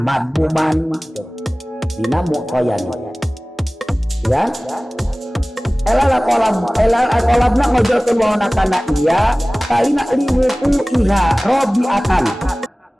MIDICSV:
0, 0, Header, 1, 4, 480
1, 0, Start_track
1, 0, Key_signature, 3, "major"
1, 0, Tempo, 441176
1, 387, Time_signature, 4, 2, 24, 8
1, 13774, End_track
2, 0, Start_track
2, 0, Title_t, "Ambient pad"
2, 0, Program_c, 0, 92
2, 384, Note_on_c, 0, 59, 67
2, 588, Note_on_c, 0, 69, 68
2, 993, Note_on_c, 0, 73, 85
2, 1278, Note_on_c, 0, 80, 80
2, 2306, Note_off_c, 0, 69, 0
2, 2307, Note_on_c, 0, 64, 67
2, 2608, Note_off_c, 0, 59, 0
2, 2609, Note_off_c, 0, 73, 0
2, 2609, Note_off_c, 0, 80, 0
2, 2656, Note_on_c, 0, 78, 74
2, 2657, Note_on_c, 0, 68, 72
2, 3178, Note_on_c, 0, 74, 80
2, 3508, Note_off_c, 0, 68, 0
2, 4227, Note_on_c, 0, 59, 76
2, 4228, Note_off_c, 0, 74, 0
2, 4649, Note_on_c, 0, 69, 78
2, 4671, Note_on_c, 0, 73, 81
2, 4871, Note_off_c, 0, 78, 0
2, 5009, Note_off_c, 0, 64, 0
2, 5118, Note_on_c, 0, 80, 76
2, 6147, Note_off_c, 0, 69, 0
2, 6147, Note_on_c, 0, 64, 75
2, 6449, Note_off_c, 0, 73, 0
2, 6449, Note_off_c, 0, 80, 0
2, 6450, Note_off_c, 0, 59, 0
2, 6494, Note_on_c, 0, 68, 69
2, 6494, Note_on_c, 0, 78, 68
2, 7345, Note_on_c, 0, 74, 76
2, 7346, Note_off_c, 0, 68, 0
2, 8067, Note_off_c, 0, 74, 0
2, 8067, Note_on_c, 0, 59, 72
2, 8297, Note_on_c, 0, 69, 86
2, 8427, Note_on_c, 0, 73, 85
2, 8714, Note_off_c, 0, 64, 0
2, 8848, Note_off_c, 0, 78, 0
2, 8957, Note_on_c, 0, 80, 69
2, 9983, Note_on_c, 0, 64, 72
2, 9986, Note_off_c, 0, 69, 0
2, 10288, Note_off_c, 0, 80, 0
2, 10289, Note_off_c, 0, 59, 0
2, 10290, Note_off_c, 0, 73, 0
2, 10336, Note_on_c, 0, 78, 75
2, 10337, Note_on_c, 0, 68, 79
2, 11188, Note_off_c, 0, 68, 0
2, 11266, Note_on_c, 0, 74, 73
2, 11906, Note_on_c, 0, 59, 86
2, 11908, Note_off_c, 0, 74, 0
2, 12108, Note_on_c, 0, 80, 85
2, 12462, Note_on_c, 0, 69, 69
2, 12688, Note_off_c, 0, 64, 0
2, 12689, Note_off_c, 0, 78, 0
2, 12769, Note_on_c, 0, 73, 69
2, 13774, Note_off_c, 0, 59, 0
2, 13774, Note_off_c, 0, 69, 0
2, 13774, Note_off_c, 0, 73, 0
2, 13774, Note_off_c, 0, 80, 0
2, 13774, End_track
3, 0, Start_track
3, 0, Title_t, "FM bass"
3, 0, Program_c, 1, 39
3, 4227, Note_on_c, 1, 33, 92
3, 4592, Note_off_c, 1, 33, 0
3, 4622, Note_on_c, 1, 45, 80
3, 4696, Note_off_c, 1, 45, 0
3, 5427, Note_on_c, 1, 28, 97
3, 5563, Note_off_c, 1, 28, 0
3, 5822, Note_on_c, 1, 33, 92
3, 5897, Note_off_c, 1, 33, 0
3, 6146, Note_on_c, 1, 28, 94
3, 6511, Note_off_c, 1, 28, 0
3, 6543, Note_on_c, 1, 40, 82
3, 6617, Note_off_c, 1, 40, 0
3, 7347, Note_on_c, 1, 26, 97
3, 7483, Note_off_c, 1, 26, 0
3, 7828, Note_on_c, 1, 38, 91
3, 7964, Note_off_c, 1, 38, 0
3, 7982, Note_on_c, 1, 33, 86
3, 8057, Note_off_c, 1, 33, 0
3, 8067, Note_on_c, 1, 33, 95
3, 8432, Note_off_c, 1, 33, 0
3, 8463, Note_on_c, 1, 45, 80
3, 8537, Note_off_c, 1, 45, 0
3, 9267, Note_on_c, 1, 28, 99
3, 9403, Note_off_c, 1, 28, 0
3, 9662, Note_on_c, 1, 33, 92
3, 9737, Note_off_c, 1, 33, 0
3, 9987, Note_on_c, 1, 28, 97
3, 10352, Note_off_c, 1, 28, 0
3, 10383, Note_on_c, 1, 40, 83
3, 10457, Note_off_c, 1, 40, 0
3, 11187, Note_on_c, 1, 26, 99
3, 11324, Note_off_c, 1, 26, 0
3, 11583, Note_on_c, 1, 26, 95
3, 11657, Note_off_c, 1, 26, 0
3, 11908, Note_on_c, 1, 33, 98
3, 12272, Note_off_c, 1, 33, 0
3, 12304, Note_on_c, 1, 45, 82
3, 12377, Note_off_c, 1, 45, 0
3, 13107, Note_on_c, 1, 28, 99
3, 13244, Note_off_c, 1, 28, 0
3, 13505, Note_on_c, 1, 33, 95
3, 13578, Note_off_c, 1, 33, 0
3, 13774, End_track
4, 0, Start_track
4, 0, Title_t, "Drums"
4, 387, Note_on_c, 9, 36, 108
4, 495, Note_off_c, 9, 36, 0
4, 544, Note_on_c, 9, 42, 48
4, 627, Note_on_c, 9, 46, 104
4, 653, Note_off_c, 9, 42, 0
4, 736, Note_off_c, 9, 46, 0
4, 782, Note_on_c, 9, 36, 54
4, 784, Note_on_c, 9, 42, 60
4, 891, Note_off_c, 9, 36, 0
4, 892, Note_off_c, 9, 42, 0
4, 1023, Note_on_c, 9, 46, 58
4, 1107, Note_off_c, 9, 46, 0
4, 1107, Note_on_c, 9, 46, 100
4, 1216, Note_off_c, 9, 46, 0
4, 1263, Note_on_c, 9, 42, 59
4, 1372, Note_off_c, 9, 42, 0
4, 1503, Note_on_c, 9, 42, 34
4, 1587, Note_on_c, 9, 36, 97
4, 1587, Note_on_c, 9, 37, 31
4, 1587, Note_on_c, 9, 46, 100
4, 1612, Note_off_c, 9, 42, 0
4, 1696, Note_off_c, 9, 36, 0
4, 1696, Note_off_c, 9, 37, 0
4, 1696, Note_off_c, 9, 46, 0
4, 1744, Note_on_c, 9, 42, 59
4, 1852, Note_off_c, 9, 42, 0
4, 1983, Note_on_c, 9, 36, 93
4, 1983, Note_on_c, 9, 42, 48
4, 2067, Note_on_c, 9, 46, 102
4, 2092, Note_off_c, 9, 36, 0
4, 2092, Note_off_c, 9, 42, 0
4, 2176, Note_off_c, 9, 46, 0
4, 2223, Note_on_c, 9, 37, 65
4, 2223, Note_on_c, 9, 42, 59
4, 2307, Note_on_c, 9, 36, 114
4, 2331, Note_off_c, 9, 37, 0
4, 2331, Note_off_c, 9, 42, 0
4, 2416, Note_off_c, 9, 36, 0
4, 2463, Note_on_c, 9, 42, 45
4, 2548, Note_on_c, 9, 46, 102
4, 2572, Note_off_c, 9, 42, 0
4, 2657, Note_off_c, 9, 46, 0
4, 2704, Note_on_c, 9, 42, 58
4, 2813, Note_off_c, 9, 42, 0
4, 3029, Note_on_c, 9, 46, 99
4, 3137, Note_off_c, 9, 46, 0
4, 3184, Note_on_c, 9, 42, 60
4, 3293, Note_off_c, 9, 42, 0
4, 3424, Note_on_c, 9, 42, 33
4, 3507, Note_on_c, 9, 36, 104
4, 3509, Note_on_c, 9, 37, 31
4, 3509, Note_on_c, 9, 46, 103
4, 3533, Note_off_c, 9, 42, 0
4, 3616, Note_off_c, 9, 36, 0
4, 3618, Note_off_c, 9, 37, 0
4, 3618, Note_off_c, 9, 46, 0
4, 3664, Note_on_c, 9, 42, 59
4, 3772, Note_off_c, 9, 42, 0
4, 3903, Note_on_c, 9, 36, 100
4, 3904, Note_on_c, 9, 42, 46
4, 3989, Note_on_c, 9, 46, 100
4, 4011, Note_off_c, 9, 36, 0
4, 4013, Note_off_c, 9, 42, 0
4, 4097, Note_off_c, 9, 46, 0
4, 4145, Note_on_c, 9, 37, 64
4, 4145, Note_on_c, 9, 46, 59
4, 4227, Note_on_c, 9, 36, 120
4, 4232, Note_on_c, 9, 82, 36
4, 4254, Note_off_c, 9, 37, 0
4, 4254, Note_off_c, 9, 46, 0
4, 4336, Note_off_c, 9, 36, 0
4, 4341, Note_off_c, 9, 82, 0
4, 4384, Note_on_c, 9, 42, 47
4, 4465, Note_on_c, 9, 82, 100
4, 4467, Note_on_c, 9, 46, 101
4, 4493, Note_off_c, 9, 42, 0
4, 4574, Note_off_c, 9, 82, 0
4, 4576, Note_off_c, 9, 46, 0
4, 4621, Note_on_c, 9, 82, 51
4, 4623, Note_on_c, 9, 36, 61
4, 4623, Note_on_c, 9, 42, 58
4, 4699, Note_off_c, 9, 82, 0
4, 4699, Note_on_c, 9, 82, 38
4, 4731, Note_off_c, 9, 36, 0
4, 4732, Note_off_c, 9, 42, 0
4, 4808, Note_off_c, 9, 82, 0
4, 4863, Note_on_c, 9, 46, 56
4, 4939, Note_on_c, 9, 82, 93
4, 4947, Note_off_c, 9, 46, 0
4, 4947, Note_on_c, 9, 46, 96
4, 5048, Note_off_c, 9, 82, 0
4, 5056, Note_off_c, 9, 46, 0
4, 5101, Note_on_c, 9, 82, 55
4, 5103, Note_on_c, 9, 42, 58
4, 5187, Note_off_c, 9, 82, 0
4, 5187, Note_on_c, 9, 82, 35
4, 5212, Note_off_c, 9, 42, 0
4, 5295, Note_off_c, 9, 82, 0
4, 5343, Note_on_c, 9, 42, 35
4, 5427, Note_on_c, 9, 36, 104
4, 5427, Note_on_c, 9, 37, 31
4, 5427, Note_on_c, 9, 46, 100
4, 5432, Note_on_c, 9, 82, 89
4, 5452, Note_off_c, 9, 42, 0
4, 5536, Note_off_c, 9, 36, 0
4, 5536, Note_off_c, 9, 37, 0
4, 5536, Note_off_c, 9, 46, 0
4, 5540, Note_off_c, 9, 82, 0
4, 5579, Note_on_c, 9, 82, 55
4, 5583, Note_on_c, 9, 42, 59
4, 5668, Note_off_c, 9, 82, 0
4, 5668, Note_on_c, 9, 82, 39
4, 5691, Note_off_c, 9, 42, 0
4, 5777, Note_off_c, 9, 82, 0
4, 5823, Note_on_c, 9, 36, 104
4, 5823, Note_on_c, 9, 42, 46
4, 5907, Note_on_c, 9, 46, 97
4, 5910, Note_on_c, 9, 82, 88
4, 5931, Note_off_c, 9, 36, 0
4, 5932, Note_off_c, 9, 42, 0
4, 6016, Note_off_c, 9, 46, 0
4, 6019, Note_off_c, 9, 82, 0
4, 6056, Note_on_c, 9, 82, 51
4, 6063, Note_on_c, 9, 37, 65
4, 6063, Note_on_c, 9, 42, 59
4, 6147, Note_on_c, 9, 36, 116
4, 6148, Note_off_c, 9, 82, 0
4, 6148, Note_on_c, 9, 82, 39
4, 6172, Note_off_c, 9, 37, 0
4, 6172, Note_off_c, 9, 42, 0
4, 6256, Note_off_c, 9, 36, 0
4, 6257, Note_off_c, 9, 82, 0
4, 6303, Note_on_c, 9, 42, 48
4, 6387, Note_on_c, 9, 46, 95
4, 6394, Note_on_c, 9, 82, 97
4, 6412, Note_off_c, 9, 42, 0
4, 6496, Note_off_c, 9, 46, 0
4, 6503, Note_off_c, 9, 82, 0
4, 6537, Note_on_c, 9, 82, 56
4, 6543, Note_on_c, 9, 42, 59
4, 6623, Note_off_c, 9, 82, 0
4, 6623, Note_on_c, 9, 82, 41
4, 6651, Note_off_c, 9, 42, 0
4, 6731, Note_off_c, 9, 82, 0
4, 6863, Note_on_c, 9, 82, 88
4, 6868, Note_on_c, 9, 46, 97
4, 6972, Note_off_c, 9, 82, 0
4, 6976, Note_off_c, 9, 46, 0
4, 7017, Note_on_c, 9, 82, 47
4, 7024, Note_on_c, 9, 42, 60
4, 7107, Note_off_c, 9, 82, 0
4, 7107, Note_on_c, 9, 82, 43
4, 7133, Note_off_c, 9, 42, 0
4, 7216, Note_off_c, 9, 82, 0
4, 7264, Note_on_c, 9, 42, 35
4, 7344, Note_on_c, 9, 82, 89
4, 7347, Note_on_c, 9, 36, 103
4, 7348, Note_on_c, 9, 37, 30
4, 7348, Note_on_c, 9, 46, 95
4, 7373, Note_off_c, 9, 42, 0
4, 7453, Note_off_c, 9, 82, 0
4, 7456, Note_off_c, 9, 36, 0
4, 7457, Note_off_c, 9, 37, 0
4, 7457, Note_off_c, 9, 46, 0
4, 7502, Note_on_c, 9, 82, 49
4, 7503, Note_on_c, 9, 42, 59
4, 7588, Note_off_c, 9, 82, 0
4, 7588, Note_on_c, 9, 82, 39
4, 7612, Note_off_c, 9, 42, 0
4, 7697, Note_off_c, 9, 82, 0
4, 7742, Note_on_c, 9, 36, 102
4, 7743, Note_on_c, 9, 42, 49
4, 7820, Note_on_c, 9, 82, 83
4, 7827, Note_on_c, 9, 46, 96
4, 7851, Note_off_c, 9, 36, 0
4, 7852, Note_off_c, 9, 42, 0
4, 7929, Note_off_c, 9, 82, 0
4, 7936, Note_off_c, 9, 46, 0
4, 7981, Note_on_c, 9, 82, 56
4, 7983, Note_on_c, 9, 37, 62
4, 7983, Note_on_c, 9, 46, 55
4, 8064, Note_off_c, 9, 82, 0
4, 8064, Note_on_c, 9, 82, 46
4, 8067, Note_on_c, 9, 36, 115
4, 8092, Note_off_c, 9, 37, 0
4, 8092, Note_off_c, 9, 46, 0
4, 8173, Note_off_c, 9, 82, 0
4, 8176, Note_off_c, 9, 36, 0
4, 8223, Note_on_c, 9, 42, 50
4, 8227, Note_on_c, 9, 82, 23
4, 8307, Note_off_c, 9, 82, 0
4, 8307, Note_on_c, 9, 46, 105
4, 8307, Note_on_c, 9, 82, 88
4, 8332, Note_off_c, 9, 42, 0
4, 8416, Note_off_c, 9, 46, 0
4, 8416, Note_off_c, 9, 82, 0
4, 8462, Note_on_c, 9, 82, 35
4, 8463, Note_on_c, 9, 36, 102
4, 8463, Note_on_c, 9, 42, 65
4, 8548, Note_on_c, 9, 39, 114
4, 8550, Note_off_c, 9, 82, 0
4, 8550, Note_on_c, 9, 82, 47
4, 8571, Note_off_c, 9, 36, 0
4, 8572, Note_off_c, 9, 42, 0
4, 8657, Note_off_c, 9, 39, 0
4, 8659, Note_off_c, 9, 82, 0
4, 8703, Note_on_c, 9, 82, 27
4, 8704, Note_on_c, 9, 42, 35
4, 8779, Note_off_c, 9, 82, 0
4, 8779, Note_on_c, 9, 82, 91
4, 8788, Note_on_c, 9, 46, 90
4, 8813, Note_off_c, 9, 42, 0
4, 8887, Note_off_c, 9, 82, 0
4, 8897, Note_off_c, 9, 46, 0
4, 8939, Note_on_c, 9, 82, 37
4, 8944, Note_on_c, 9, 42, 64
4, 9036, Note_off_c, 9, 82, 0
4, 9036, Note_on_c, 9, 82, 48
4, 9053, Note_off_c, 9, 42, 0
4, 9144, Note_off_c, 9, 82, 0
4, 9183, Note_on_c, 9, 42, 36
4, 9187, Note_on_c, 9, 82, 26
4, 9267, Note_off_c, 9, 82, 0
4, 9267, Note_on_c, 9, 36, 105
4, 9267, Note_on_c, 9, 37, 33
4, 9267, Note_on_c, 9, 46, 110
4, 9267, Note_on_c, 9, 82, 89
4, 9292, Note_off_c, 9, 42, 0
4, 9376, Note_off_c, 9, 36, 0
4, 9376, Note_off_c, 9, 37, 0
4, 9376, Note_off_c, 9, 46, 0
4, 9376, Note_off_c, 9, 82, 0
4, 9423, Note_on_c, 9, 42, 61
4, 9426, Note_on_c, 9, 82, 35
4, 9506, Note_off_c, 9, 82, 0
4, 9506, Note_on_c, 9, 82, 54
4, 9507, Note_on_c, 9, 39, 115
4, 9532, Note_off_c, 9, 42, 0
4, 9615, Note_off_c, 9, 82, 0
4, 9616, Note_off_c, 9, 39, 0
4, 9655, Note_on_c, 9, 82, 26
4, 9663, Note_on_c, 9, 42, 51
4, 9747, Note_on_c, 9, 46, 90
4, 9752, Note_off_c, 9, 82, 0
4, 9752, Note_on_c, 9, 82, 92
4, 9771, Note_off_c, 9, 42, 0
4, 9856, Note_off_c, 9, 46, 0
4, 9861, Note_off_c, 9, 82, 0
4, 9896, Note_on_c, 9, 82, 40
4, 9903, Note_on_c, 9, 37, 67
4, 9903, Note_on_c, 9, 42, 62
4, 9987, Note_on_c, 9, 36, 118
4, 9993, Note_off_c, 9, 82, 0
4, 9993, Note_on_c, 9, 82, 52
4, 10012, Note_off_c, 9, 37, 0
4, 10012, Note_off_c, 9, 42, 0
4, 10096, Note_off_c, 9, 36, 0
4, 10101, Note_off_c, 9, 82, 0
4, 10143, Note_on_c, 9, 42, 49
4, 10150, Note_on_c, 9, 82, 27
4, 10223, Note_off_c, 9, 82, 0
4, 10223, Note_on_c, 9, 82, 89
4, 10228, Note_on_c, 9, 46, 105
4, 10252, Note_off_c, 9, 42, 0
4, 10332, Note_off_c, 9, 82, 0
4, 10337, Note_off_c, 9, 46, 0
4, 10379, Note_on_c, 9, 82, 42
4, 10383, Note_on_c, 9, 36, 103
4, 10383, Note_on_c, 9, 42, 62
4, 10467, Note_on_c, 9, 39, 119
4, 10469, Note_off_c, 9, 82, 0
4, 10469, Note_on_c, 9, 82, 55
4, 10492, Note_off_c, 9, 36, 0
4, 10492, Note_off_c, 9, 42, 0
4, 10576, Note_off_c, 9, 39, 0
4, 10578, Note_off_c, 9, 82, 0
4, 10623, Note_on_c, 9, 42, 35
4, 10632, Note_on_c, 9, 82, 24
4, 10707, Note_on_c, 9, 46, 92
4, 10709, Note_off_c, 9, 82, 0
4, 10709, Note_on_c, 9, 82, 93
4, 10732, Note_off_c, 9, 42, 0
4, 10815, Note_off_c, 9, 46, 0
4, 10818, Note_off_c, 9, 82, 0
4, 10863, Note_on_c, 9, 42, 62
4, 10870, Note_on_c, 9, 82, 37
4, 10949, Note_off_c, 9, 82, 0
4, 10949, Note_on_c, 9, 82, 50
4, 10972, Note_off_c, 9, 42, 0
4, 11058, Note_off_c, 9, 82, 0
4, 11101, Note_on_c, 9, 82, 27
4, 11104, Note_on_c, 9, 42, 34
4, 11187, Note_off_c, 9, 82, 0
4, 11187, Note_on_c, 9, 36, 106
4, 11187, Note_on_c, 9, 37, 33
4, 11187, Note_on_c, 9, 46, 103
4, 11187, Note_on_c, 9, 82, 92
4, 11213, Note_off_c, 9, 42, 0
4, 11296, Note_off_c, 9, 36, 0
4, 11296, Note_off_c, 9, 37, 0
4, 11296, Note_off_c, 9, 46, 0
4, 11296, Note_off_c, 9, 82, 0
4, 11344, Note_on_c, 9, 42, 61
4, 11349, Note_on_c, 9, 82, 40
4, 11426, Note_off_c, 9, 82, 0
4, 11426, Note_on_c, 9, 82, 48
4, 11428, Note_on_c, 9, 39, 120
4, 11453, Note_off_c, 9, 42, 0
4, 11535, Note_off_c, 9, 82, 0
4, 11537, Note_off_c, 9, 39, 0
4, 11574, Note_on_c, 9, 82, 27
4, 11584, Note_on_c, 9, 42, 49
4, 11668, Note_on_c, 9, 46, 91
4, 11674, Note_off_c, 9, 82, 0
4, 11674, Note_on_c, 9, 82, 94
4, 11693, Note_off_c, 9, 42, 0
4, 11777, Note_off_c, 9, 46, 0
4, 11783, Note_off_c, 9, 82, 0
4, 11824, Note_on_c, 9, 37, 68
4, 11824, Note_on_c, 9, 42, 60
4, 11824, Note_on_c, 9, 82, 40
4, 11908, Note_on_c, 9, 36, 121
4, 11917, Note_off_c, 9, 82, 0
4, 11917, Note_on_c, 9, 82, 55
4, 11933, Note_off_c, 9, 37, 0
4, 11933, Note_off_c, 9, 42, 0
4, 12016, Note_off_c, 9, 36, 0
4, 12026, Note_off_c, 9, 82, 0
4, 12058, Note_on_c, 9, 82, 25
4, 12064, Note_on_c, 9, 42, 47
4, 12146, Note_off_c, 9, 82, 0
4, 12146, Note_on_c, 9, 82, 95
4, 12147, Note_on_c, 9, 46, 101
4, 12173, Note_off_c, 9, 42, 0
4, 12255, Note_off_c, 9, 82, 0
4, 12256, Note_off_c, 9, 46, 0
4, 12303, Note_on_c, 9, 36, 109
4, 12304, Note_on_c, 9, 42, 60
4, 12304, Note_on_c, 9, 82, 37
4, 12386, Note_off_c, 9, 82, 0
4, 12386, Note_on_c, 9, 82, 51
4, 12388, Note_on_c, 9, 39, 122
4, 12412, Note_off_c, 9, 36, 0
4, 12413, Note_off_c, 9, 42, 0
4, 12495, Note_off_c, 9, 82, 0
4, 12496, Note_off_c, 9, 39, 0
4, 12544, Note_on_c, 9, 42, 34
4, 12554, Note_on_c, 9, 82, 26
4, 12624, Note_off_c, 9, 82, 0
4, 12624, Note_on_c, 9, 82, 92
4, 12628, Note_on_c, 9, 46, 89
4, 12653, Note_off_c, 9, 42, 0
4, 12733, Note_off_c, 9, 82, 0
4, 12737, Note_off_c, 9, 46, 0
4, 12773, Note_on_c, 9, 82, 36
4, 12783, Note_on_c, 9, 42, 62
4, 12873, Note_off_c, 9, 82, 0
4, 12873, Note_on_c, 9, 82, 53
4, 12892, Note_off_c, 9, 42, 0
4, 12982, Note_off_c, 9, 82, 0
4, 13020, Note_on_c, 9, 82, 27
4, 13024, Note_on_c, 9, 42, 35
4, 13107, Note_on_c, 9, 36, 109
4, 13107, Note_on_c, 9, 37, 31
4, 13107, Note_on_c, 9, 46, 99
4, 13111, Note_off_c, 9, 82, 0
4, 13111, Note_on_c, 9, 82, 87
4, 13133, Note_off_c, 9, 42, 0
4, 13216, Note_off_c, 9, 36, 0
4, 13216, Note_off_c, 9, 37, 0
4, 13216, Note_off_c, 9, 46, 0
4, 13220, Note_off_c, 9, 82, 0
4, 13261, Note_on_c, 9, 82, 44
4, 13263, Note_on_c, 9, 42, 60
4, 13347, Note_on_c, 9, 39, 124
4, 13349, Note_off_c, 9, 82, 0
4, 13349, Note_on_c, 9, 82, 58
4, 13372, Note_off_c, 9, 42, 0
4, 13456, Note_off_c, 9, 39, 0
4, 13458, Note_off_c, 9, 82, 0
4, 13503, Note_on_c, 9, 42, 49
4, 13512, Note_on_c, 9, 82, 26
4, 13588, Note_off_c, 9, 82, 0
4, 13588, Note_on_c, 9, 46, 87
4, 13588, Note_on_c, 9, 82, 86
4, 13612, Note_off_c, 9, 42, 0
4, 13696, Note_off_c, 9, 46, 0
4, 13697, Note_off_c, 9, 82, 0
4, 13739, Note_on_c, 9, 82, 39
4, 13774, Note_off_c, 9, 82, 0
4, 13774, End_track
0, 0, End_of_file